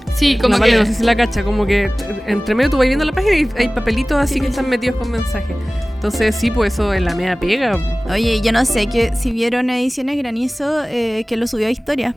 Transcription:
0.07 0.51 A1 loud
0.07 2.60 E3 medium
0.07 7.69 A3 medium
0.07 2.60 C4 medium
0.07 2.60 G4 medium
0.07 0.19 D5 medium
0.07 kick loud
0.07 closed hi-hat medium
0.39 0.53 A3 medium
0.39 0.53 C4 medium
0.39 0.54 E4 medium
0.39 0.54 G4 medium
0.39 0.54 A4 medium
0.57 0.98 G1 loud
0.57 0.67 E5 medium
0.57 kick loud
0.71 closed hi-hat medium
1.03 1.31 A1 loud
1.03 1.17 A3 medium
1.03 1.17 C4 medium
1.03 1.17 E4 medium
1.03 1.18 G4 medium
1.03 1.18 A4 medium
1.03 1.15 C5 medium
1.03 snare loud
1.21 1.31 B4 medium
1.35 1.79 G1 loud
1.35 1.47 C5 medium
1.35 kick loud
1.35 closed hi-hat medium
1.67 1.81 A3 medium
1.67 1.81 C4 medium
1.67 1.81 E4 medium
1.67 1.81 G4 medium
1.67 1.81 A4 medium
1.67 kick medium
1.85 1.97 A1 loud
1.85 1.94 D5 medium
1.85 kick loud
1.85 cross-stick loud
1.99 2.11 E5 medium
1.99 snare loud
1.99 closed hi-hat medium
2.30 2.45 A3 medium
2.30 2.45 C4 medium
2.30 2.45 E4 medium
2.30 2.45 G4 medium
2.30 2.45 A4 medium
2.30 2.43 D5 medium
2.63 3.07 F1 loud
2.63 5.16 C3 medium
2.63 5.16 F3 medium
2.63 9.31 F4 medium
2.63 2.75 C5 loud
2.63 kick loud
2.63 closed hi-hat medium
2.94 3.09 A3 medium
2.94 3.09 C4 medium
2.94 3.09 F4 medium
2.94 3.09 A4 medium
2.94 3.09 C5 medium
3.13 3.53 F1 medium
3.13 3.22 D5 medium
3.13 kick loud
3.26 closed hi-hat medium
3.58 3.87 E1 loud
3.58 3.73 A3 medium
3.58 3.73 C4 medium
3.58 3.73 F4 medium
3.58 3.73 A4 medium
3.58 3.73 C5 medium
3.58 3.71 E5 medium
3.76 3.86 D5 medium
3.90 4.34 F1 loud
3.90 4.02 C5 loud
3.90 kick medium
3.90 closed hi-hat medium
4.22 4.36 A3 medium
4.22 4.36 C4 medium
4.22 4.37 F4 medium
4.22 4.37 A4 medium
4.22 4.37 C5 medium
4.22 kick medium
4.40 4.53 F1 medium
4.40 4.50 D5 medium
4.40 kick loud
4.40 cross-stick loud
4.54 4.66 C5 medium
4.54 snare loud
4.54 closed hi-hat medium
4.86 5.20 C2 loud
4.86 5.00 A3 medium
4.86 5.00 C4 medium
4.86 5.00 F4 medium
4.86 5.01 A4 medium
4.86 4.98 C5 medium
4.86 5.01 C5 medium
4.86 kick medium
5.04 snare medium
5.18 5.70 D2 loud
5.18 9.31 D3 medium
5.18 7.71 C4 medium
5.18 5.30 D5 loud
5.18 kick loud
5.18 closed hi-hat medium
5.50 5.64 C4 medium
5.50 5.64 D4 medium
5.50 5.64 F4 medium
5.50 5.64 A4 medium
5.50 5.64 C5 medium
5.68 6.08 C2 medium
5.68 5.77 E5 medium
5.68 kick loud
5.82 closed hi-hat medium
6.13 6.42 D2 loud
6.13 6.28 C4 medium
6.13 6.28 D4 medium
6.13 6.28 F4 medium
6.13 6.28 A4 medium
6.13 6.28 C5 medium
6.13 6.26 F5 medium
6.13 snare loud
6.32 6.41 E5 medium
6.46 6.90 C2 loud
6.46 6.58 D5 medium
6.46 kick loud
6.46 closed hi-hat medium
6.77 6.92 C4 medium
6.77 6.92 D4 medium
6.77 6.92 F4 medium
6.77 6.92 A4 medium
6.77 6.92 C5 medium
6.77 kick medium
6.95 7.08 D2 loud
6.95 7.05 D5 medium
6.95 kick loud
6.95 cross-stick loud
7.09 7.22 F5 medium
7.09 snare loud
7.09 closed hi-hat medium
7.41 7.56 C4 medium
7.41 7.56 D4 medium
7.41 7.56 F4 medium
7.41 7.56 A4 medium
7.41 7.56 C5 medium
7.41 7.53 F5 medium
7.73 8.17 G1 loud
7.73 9.31 G3 medium
7.73 9.31 B3 medium
7.73 7.85 E5 loud
7.73 kick loud
7.73 closed hi-hat medium
8.05 8.19 B3 medium
8.05 8.19 D4 medium
8.05 8.20 F4 medium
8.05 8.20 G4 medium
8.05 8.20 B4 medium
8.23 8.64 G1 medium
8.23 8.33 D5 medium
8.23 kick loud
8.37 closed hi-hat medium
8.69 8.97 F1 medium
8.69 8.83 B3 medium
8.69 8.83 D4 medium
8.69 8.83 F4 medium
8.69 8.84 G4 medium
8.69 8.84 D5 medium
8.69 8.81 E5 medium
8.87 8.96 F5 medium
9.01 9.31 G1 loud
9.01 kick loud
9.01 closed hi-hat medium

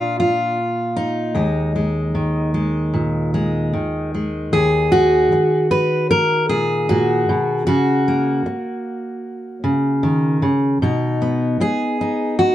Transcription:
0.00 1.36 A#2 medium
0.00 0.57 D4 medium
0.00 0.19 F4 medium
0.20 1.36 F4 medium
0.96 4.53 D#4 medium
1.35 4.53 D#2 medium
1.35 1.75 G#3 soft
1.76 2.53 G#3 soft
2.15 3.72 D#3 medium
2.54 3.33 G#3 soft
2.94 3.73 A#2 medium
3.34 4.13 G#3 soft
3.73 7.68 D#3 soft
4.14 4.53 G#3 soft
4.53 5.31 D#2 medium
4.53 5.71 G#4 medium
4.92 6.50 F#4 medium
5.32 muted steel-string acoustic guitar stroke medium
5.71 6.10 B4 medium
6.11 6.49 A#4 medium
6.49 6.89 A#2 medium
6.49 7.67 G#4 medium
6.89 7.29 A#2 medium
6.89 7.65 F#4 medium
7.29 7.67 B2 medium
7.67 8.45 C#3 medium
7.67 10.81 F#4 medium
8.08 10.77 A#3 soft
8.46 muted steel-string acoustic guitar stroke medium
9.64 10.41 C#3 medium
10.03 10.42 D#3 medium
10.42 10.81 C#3 medium
10.82 11.59 B2 medium
10.82 12.00 D#4 soft
11.22 12.55 B3 soft
11.60 12.38 G#4 medium
11.60 muted steel-string acoustic guitar stroke medium
12.01 12.55 D#4 soft
12.39 12.55 F#4 medium

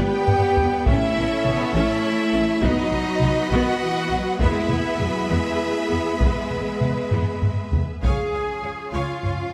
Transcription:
0.00 0.25 B3 medium
0.00 0.87 B3 loud
0.00 0.88 B3 medium
0.00 0.69 G4 loud
0.00 0.86 G4 medium
0.00 0.82 B4 medium
0.00 0.87 B4 medium
0.00 0.86 D5 medium
0.00 0.87 D5 medium
0.00 0.83 G5 medium
0.00 0.84 G5 loud
0.00 0.87 G5 loud
0.27 taiko low-mid loud
0.57 0.65 G1 medium
0.57 0.66 B3 medium
0.57 taiko low medium
0.86 0.94 A1 loud
0.86 1.16 A3 loud
0.86 2.63 C#4 loud
0.86 1.14 C#4 loud
0.86 1.73 E4 loud
0.86 2.63 E4 loud
0.86 2.63 A4 loud
0.86 2.63 C#5 medium
0.86 2.63 C#5 loud
0.86 2.63 E5 medium
0.86 1.75 E5 loud
0.86 1.74 E5 loud
0.86 taiko loud
1.15 1.24 A1 medium
1.15 1.25 B3 medium
1.15 1.46 C#4 medium
1.15 taiko mid medium
1.45 1.53 A1 medium
1.45 1.75 B3 loud
1.45 1.54 C#4 medium
1.45 taiko mid medium
1.74 1.82 A1 loud
1.74 2.62 A3 loud
1.74 2.02 C#4 loud
1.74 2.61 E4 loud
1.74 2.62 E5 loud
2.33 2.42 A1 medium
2.33 2.41 C#4 medium
2.61 2.70 B1 loud
2.61 3.52 F#3 medium
2.61 8.03 B3 loud
2.61 2.90 B3 loud
2.61 3.51 D#4 loud
2.61 4.40 F#4 loud
2.61 4.37 F#4 loud
2.61 8.03 B4 loud
2.61 4.40 D#5 loud
2.61 4.36 D#5 loud
2.61 3.52 D#5 loud
2.61 4.37 B5 medium
2.61 taiko loud
2.92 3.01 B1 medium
2.92 3.01 A3 medium
2.92 taiko mid medium
3.21 3.29 B1 medium
3.21 3.30 B3 medium
3.21 taiko mid medium
3.50 3.59 B1 loud
3.50 3.81 D#3 medium
3.50 3.80 B3 loud
3.50 4.40 F#4 loud
3.50 4.40 F#5 loud
3.50 4.38 F#5 loud
3.81 4.11 E3 medium
4.10 4.18 B1 medium
4.10 4.40 F#3 medium
4.10 4.18 B3 medium
4.39 4.48 E2 medium
4.39 4.70 G#3 medium
4.39 4.68 B3 loud
4.39 5.28 E4 loud
4.39 7.83 G#4 loud
4.39 8.03 G#4 loud
4.39 7.79 E5 loud
4.39 5.28 E5 loud
4.39 8.04 E5 loud
4.39 5.28 E5 medium
4.39 7.79 B5 loud
4.39 taiko loud
4.69 4.78 E2 medium
4.69 4.78 A3 medium
4.69 5.00 B3 medium
4.69 taiko mid medium
4.99 5.07 E2 medium
4.99 5.30 F#3 medium
4.99 5.07 B3 medium
4.99 taiko mid medium
5.29 5.38 E2 medium
5.29 5.60 G#3 medium
5.29 5.58 B3 medium
5.29 6.19 E4 loud
5.29 6.19 E5 loud
5.60 5.90 A3 medium
5.90 5.98 E2 medium
5.90 6.20 B3 medium
5.90 5.99 B3 medium
6.18 6.29 E2 medium
6.18 7.55 G#3 medium
6.18 7.69 B3 medium
6.18 6.49 B3 medium
6.18 7.73 B4 medium
6.18 taiko loud
6.50 6.59 E2 medium
6.50 6.58 A3 soft
6.50 taiko mid medium
6.81 6.89 E2 medium
6.81 6.89 B3 soft
6.81 taiko mid medium
7.11 7.19 E2 medium
7.11 7.40 B3 medium
7.11 taiko low-mid medium
7.42 taiko low-mid medium
7.72 7.80 E2 medium
7.72 7.81 B3 medium
7.72 taiko low medium
8.02 8.10 C#2 medium
8.02 9.54 F3 medium
8.02 9.54 C#4 medium
8.02 9.54 F4 medium
8.02 8.90 G#4 medium
8.02 9.54 G#4 medium
8.02 8.32 C#5 medium
8.02 9.54 C#5 medium
8.02 8.31 F5 medium
8.02 8.90 G#5 medium
8.02 8.32 G#5 medium
8.02 taiko medium
8.31 8.39 C#2 soft
8.31 8.43 C#5 soft
8.31 8.41 F5 soft
8.31 8.42 G#5 soft
8.63 8.71 C#2 medium
8.63 8.71 C#5 soft
8.63 8.72 C#5 medium
8.63 8.71 F5 medium
8.92 9.00 C#2 medium
8.92 9.54 F4 medium
8.92 9.22 C#5 medium
8.92 9.21 F5 medium
8.92 9.54 F5 medium
8.92 9.21 G#5 medium
9.23 9.31 C#2 soft
9.23 9.32 C#5 medium
9.23 9.31 F5 soft
9.23 9.32 G#5 medium
9.23 taiko low-mid medium

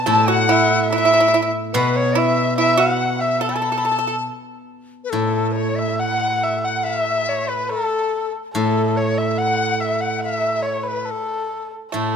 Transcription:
0.06 1.75 A2 medium
0.06 0.26 A4 medium
0.06 0.30 A5 medium
0.06 0.28 A5 loud
0.28 0.47 F#4 medium
0.28 0.83 F#5 loud
0.32 0.53 F#5 medium
0.49 0.88 E4 loud
0.49 0.92 E5 medium
0.83 0.90 F#5 medium
0.89 0.97 E4 medium
0.89 1.53 E5 loud
0.89 1.51 E5 loud
0.98 1.04 E4 medium
1.05 1.12 E4 medium
1.14 1.19 E4 medium
1.20 1.27 E4 medium
1.28 1.33 E4 medium
1.34 1.41 E4 medium
1.42 1.49 E4 medium
1.73 4.27 B2 medium
1.73 2.13 B3 medium
1.73 1.98 B4 medium
1.73 1.95 B4 loud
1.96 2.17 C#5 medium
1.96 2.19 C#5 medium
2.15 2.54 E4 medium
2.15 2.56 E5 medium
2.15 2.58 E5 loud
2.57 2.77 E4 medium
2.57 2.77 E5 loud
2.57 2.81 E5 loud
2.77 3.37 F#4 medium
2.77 3.21 F#5 medium
2.77 3.23 F#5 medium
3.20 3.42 E5 medium
3.20 3.43 E5 medium
3.40 3.48 A4 medium
3.40 3.51 A5 medium
3.40 4.27 A5 medium
3.49 3.54 A4 medium
3.49 3.59 B5 medium
3.56 3.61 A4 medium
3.56 3.66 A5 medium
3.62 3.70 A4 medium
3.62 3.72 B5 medium
3.70 3.76 A4 medium
3.70 3.80 A5 medium
3.78 3.84 A4 medium
3.78 3.88 B5 medium
3.85 3.90 A4 medium
3.85 4.25 A5 medium
3.91 3.97 A4 medium
3.99 4.06 A4 medium
4.07 4.15 A4 medium
5.04 5.11 B4 medium
5.10 7.70 A2 medium
5.10 5.54 A4 medium
5.15 5.54 A4 medium
5.52 5.77 C#5 medium
5.58 5.80 C#5 medium
5.75 5.98 E5 medium
5.75 6.01 E5 medium
5.98 6.59 F#5 medium
5.98 6.44 F#5 loud
6.43 6.66 E5 medium
6.63 6.85 F#5 medium
6.84 7.50 E5 medium
6.84 7.30 E5 medium
7.28 7.50 C#5 medium
7.48 7.71 B4 medium
7.48 7.72 B4 medium
7.69 8.33 A4 medium
8.54 11.08 A2 medium
8.54 8.98 A4 medium
8.96 9.19 C#5 medium
9.18 9.39 E5 medium
9.18 9.40 E5 medium
9.38 9.82 F#5 medium
9.80 10.02 E5 medium
9.80 10.04 E5 medium
10.00 10.20 F#5 medium
10.00 10.23 F#5 medium
10.21 10.64 E5 medium
10.21 10.69 E5 medium
10.62 10.85 C#5 medium
10.67 10.89 C#5 medium
10.83 11.06 B4 medium
10.88 11.12 B4 medium
11.05 11.71 A4 medium
11.11 11.74 A4 medium
11.92 12.15 A2 soft
11.92 12.15 A3 medium
11.92 12.15 A4 medium

